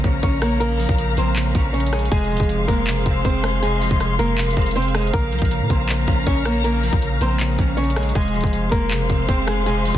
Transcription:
Already playing: C#3 F3 A#3 C4 A#4 C5 F5 A#5
0.04 A#1 C#4, kick, closed hi-hat
0.23 A#1 C#3 C#4 C#5, kick, closed hi-hat
0.42 A#3 A#4 C#5, cross-stick, closed hi-hat
0.60 C#3 A#3 A#4, closed hi-hat
0.80 F3, open hi-hat
0.89 A#1, kick
0.98 C#3, closed hi-hat
1.17 A#1 A#3 C4 C5, closed hi-hat
1.36 C#3, clap, closed hi-hat
1.55 A#1 C#4, kick, closed hi-hat
1.73 C#3 C#4 C#5, closed hi-hat
1.80 closed hi-hat
1.87 closed hi-hat
1.93 G#3 G#4 C#5, cross-stick, closed hi-hat
1.99 closed hi-hat
2.05 closed hi-hat
2.12 F1 C3 G#3 G#4 C5 C6, kick, closed hi-hat
2.18 closed hi-hat
2.24 closed hi-hat
2.30 D#1 F3, closed hi-hat
2.37 F1, kick, closed hi-hat
2.43 closed hi-hat
2.49 C3, closed hi-hat
2.67 F1 G#3 A#3 A#4, kick, closed hi-hat
2.87 F#1 C3, clap, closed hi-hat
3.06 F1 C4, kick, closed hi-hat
3.25 F1 C3 C4 C5, kick, closed hi-hat
3.44 G#3 G#4 C5, cross-stick, closed hi-hat
3.62 C3 G#3 G#4, closed hi-hat
3.82 F3, open hi-hat
3.91 F1, kick
4.00 C3, cross-stick, closed hi-hat
4.19 F1 G#3 A#3 A#4, closed hi-hat
4.38 C3, clap, closed hi-hat
4.44 closed hi-hat
4.51 closed hi-hat
4.57 F1 C4, kick, closed hi-hat
4.62 closed hi-hat
4.66 closed hi-hat
4.71 closed hi-hat
4.76 C3 C4 C5, closed hi-hat
4.82 closed hi-hat
4.88 closed hi-hat
4.95 G#3 G#4 C5, cross-stick, closed hi-hat
5.01 closed hi-hat
5.07 closed hi-hat
5.13 A#1 C#3 A#3 A#4 A#5, kick, closed hi-hat
5.32 C2 F3, closed hi-hat
5.39 A#1, kick, closed hi-hat
5.45 closed hi-hat
5.51 C#3, closed hi-hat
5.61 A#2
5.70 A#1 A#3 C4 C5, kick, closed hi-hat
5.89 C#3, clap, closed hi-hat
6.08 A#1 C#4, kick, closed hi-hat
6.27 A#1 C#3 C#4 C#5, kick, closed hi-hat
6.45 A#3 A#4 C#5, cross-stick, closed hi-hat
6.64 C#3 A#3 A#4, closed hi-hat
6.83 F3, open hi-hat
6.93 A#1, kick
7.02 C#3, closed hi-hat
7.21 A#1 A#3 C4 C5, closed hi-hat
7.40 C#3, clap, closed hi-hat
7.59 A#1 C#4, kick, closed hi-hat
7.77 C#3 C#4 C#5, closed hi-hat
7.84 closed hi-hat
7.90 closed hi-hat
7.96 G#3 G#4 C#5, cross-stick, closed hi-hat
8.03 closed hi-hat
8.09 closed hi-hat
8.15 F1 C3 G#3 G#4 C5 F5 C6, kick, closed hi-hat
8.22 closed hi-hat
8.28 closed hi-hat
8.34 D#1 F3, closed hi-hat
8.41 F1, kick, closed hi-hat
8.47 closed hi-hat
8.53 C3, closed hi-hat
8.71 F1 G#3 A#3 A#4, kick, closed hi-hat
8.91 F#1 C3, clap, closed hi-hat
9.10 F1 C4, kick, closed hi-hat
9.28 F1 C3 C4 C5, kick, closed hi-hat
9.47 G#3 G#4 C5, cross-stick, closed hi-hat
9.66 C3 G#3 G#4, closed hi-hat
9.85 F3, open hi-hat

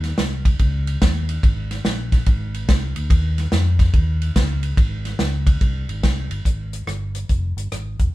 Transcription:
Already playing: D#2
0.04 snare, ride
0.18 C2, snare, ride
0.45 kick, ride
0.59 C#2, kick, ride
0.87 ride
1.02 D#2, kick, snare, ride
1.29 ride
1.43 G#1, kick, ride
1.71 snare, ride
1.84 A#1, snare, ride
2.12 kick, snare, ride
2.26 G#1, kick, ride
2.54 ride
2.69 C2, kick, snare, ride
2.96 D2, ride
3.10 D#2, kick, ride
3.38 snare, ride
3.52 F2, snare, ride
3.79 kick, snare, ride
3.94 D#2, kick, ride
4.22 ride
4.36 C#2, kick, snare, ride
4.63 ride
4.77 G#1, kick, ride
5.05 snare, ride
5.19 C#2, snare, ride
5.47 kick, ride
5.61 C2, kick, ride
5.89 G#1, ride
6.03 C2, kick, snare, ride
6.30 G1, ride
6.45 G#1, kick, closed hi-hat
6.73 cross-stick, closed hi-hat
6.87 G1, cross-stick, closed hi-hat
7.15 cross-stick, closed hi-hat
7.29 F1, kick, closed hi-hat
7.57 G1, closed hi-hat
7.72 G#1, cross-stick, closed hi-hat
7.99 E1, kick, closed hi-hat

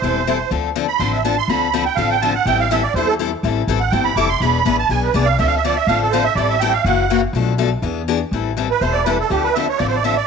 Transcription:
Already playing: C5
0.02 E1 E3 G3 C4 E4 A4
0.27 E3 G3 C4 E4 A4
0.51 D2 D3 F3 C4 D4 A4
0.75 D3 F3 C4 D4 A4
0.88 B5
0.98 A1 D3 F3 C4 D4 A4 C6
1.13 E5
1.24 D3 F3 C4 D4 A4 A5
1.38 C6
1.48 D2 D3 F3 C4 D4 A4 B5
1.73 D3 F3 C4 D4 A4
1.86 G5
1.96 A1 D3 F3 C4 D4 A4 F5
2.10 G5
2.21 D3 F3 C4 D4 A4 A5
2.35 F#5
2.45 A1 E3 G3 C4 E4 A4 G5
2.60 F5
2.71 E3 G3 C4 E4 A4 E5
2.83 D5
2.94 E2 E3 G3 C4 E4 A4 C5
3.07 A4
3.19 E3 G3 C4 E4 A4
3.43 A1 E3 G3 C4 E4 A4
3.67 A1 E3 G3 C4 E4 A4
3.80 F#5
3.90 G1 E3 G3 C4 E4 A4 G5
4.04 B5
4.16 F1 E3 G3 C4 E4 A4 D6
4.29 C6
4.40 E1 E3 B3 D4 G#4 B5
4.65 A1 E3 B3 D4 G#4
4.79 A5
4.89 B1 E3 B3 D4 G#4 G#5
5.04 B4
5.14 C2 E3 B3 D4 G#4 D5
5.26 F5
5.38 D2 D3 F3 C4 D4 A4 E5
5.47 F5
5.57 E5
5.64 D3 F3 C4 D4 A4 D5
5.76 E5
5.87 A1 D3 F3 C4 D4 A4 F5
6.02 A4
6.11 D3 F3 C4 D4 A4 C5
6.24 E5
6.35 A1 E3 G3 C4 E4 A4 D5
6.49 E5
6.60 E3 G3 C4 E4 A4 G5
6.73 F5
6.84 F#1 C#3 E3 A#3 C#4 F#4 F#5
7.10 C#3 E3 A#3 C#4 F#4
7.33 B1 B2 F3 A3 D4 A4
7.58 B2 F3 A3 D4 A4
7.82 E2 E3 B3 D4 G#4
8.08 E3 B3 D4 G#4
8.31 A1 E3 G3 C4 E4 A4
8.57 E3 G3 C4 E4 A4
8.71 B4
8.81 E1 E3 G3 C4 E4 A4 C5
8.93 D5
9.04 E3 G3 C4 E4 A4 B4
9.20 A4
9.30 D2 D3 F3 C4 D4 G4 A4
9.44 B4
9.54 D3 F3 C4 D4 A4 E5
9.69 C#5
9.78 A1 D3 F3 C4 D4 A4 D5
9.88 C5
9.95 D5
10.04 D3 F3 C4 D4 A4 E5
10.17 D5

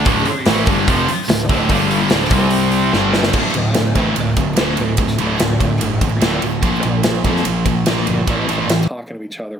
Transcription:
0.05 D1 D2 A2 D3, kick, open hi-hat
0.25 muted distorted electric guitar stroke, muted picked electric bass stroke, open hi-hat
0.46 A1 A2 E3 A3, snare, open hi-hat
0.66 G1 G2 D3 G3, kick, open hi-hat
0.87 F1 F2 C3 F3, kick, open hi-hat
1.08 muted distorted electric guitar stroke, muted picked electric bass stroke, open hi-hat
1.29 D1 D2 A2, snare, open hi-hat
1.49 D1 D2 A2 D3, kick, open hi-hat
1.69 G1 G2 D3 G3, kick, open hi-hat
1.91 open hi-hat
2.10 D1 D2 A2 D3, snare, open hi-hat
2.30 C2 C3 G3 C4, kick, open hi-hat
2.51 open hi-hat
2.72 open hi-hat
2.93 G1 G2 D3 G3, snare
3.14 snare
3.23 snare
3.33 D1 D2 A2 D3, kick, crash
3.54 D1 D2 A2, ride
3.74 D1 D2 A2, snare, ride
3.95 A1 D2 A2 D3, kick, ride
4.15 D1 D2 A2, ride
4.37 D1 D2 A2, kick, ride
4.57 D1 D2 A2 D3, snare, ride
4.77 D1 D2 A2, ride
4.97 D1 D2 A2, kick, ride
5.09 snare
5.18 D1 D2 A2 D3, ride
5.40 D1 D2 A2, snare, ride
5.60 D1 D2 A2, kick, ride
5.81 G1 D2 A2, ride
6.01 A1 D2 A2, kick, ride
6.21 D1 D2 A2 D3, snare, ride
6.42 D1 D2 A2, ride
6.63 A#1 A#2 F3 A#3, kick, ride
6.83 A#1 A#2 F3, ride
7.03 A#1 A#2 F3, snare, ride
7.24 F2 A#2 F3 A#3, kick, ride
7.36 snare
7.45 A#1 A#2 F3, ride
7.65 A#1 A#2 F3, kick, ride
7.86 A#1 A#2 F3 A#3, snare, ride
8.07 G1 A#2 F3, ride
8.27 A1 A2 E3 A3, kick, ride
8.47 A1 A2 E3 A3, ride
8.69 A1 A2 E3, snare, ride

